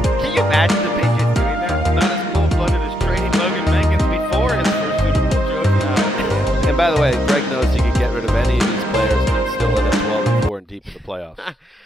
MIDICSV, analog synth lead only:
0, 0, Header, 1, 2, 480
1, 0, Start_track
1, 0, Key_signature, -3, "minor"
1, 0, Tempo, 659341
1, 989, Time_signature, 4, 2, 24, 8
1, 7635, End_track
2, 0, Start_track
2, 0, Title_t, "Analog synth lead"
2, 0, Program_c, 0, 81
2, 31, Note_on_c, 0, 72, 98
2, 271, Note_on_c, 0, 74, 98
2, 282, Note_off_c, 0, 72, 0
2, 506, Note_off_c, 0, 74, 0
2, 510, Note_on_c, 0, 74, 101
2, 961, Note_off_c, 0, 74, 0
2, 989, Note_on_c, 0, 77, 124
2, 1920, Note_off_c, 0, 77, 0
2, 2668, Note_on_c, 0, 75, 127
2, 3867, Note_on_c, 0, 72, 108
2, 3878, Note_off_c, 0, 75, 0
2, 4347, Note_on_c, 0, 70, 97
2, 4358, Note_off_c, 0, 72, 0
2, 4583, Note_off_c, 0, 70, 0
2, 4587, Note_on_c, 0, 72, 90
2, 5075, Note_off_c, 0, 72, 0
2, 5075, Note_on_c, 0, 70, 90
2, 5279, Note_off_c, 0, 70, 0
2, 6511, Note_on_c, 0, 72, 122
2, 7635, Note_off_c, 0, 72, 0
2, 7635, End_track
0, 0, End_of_file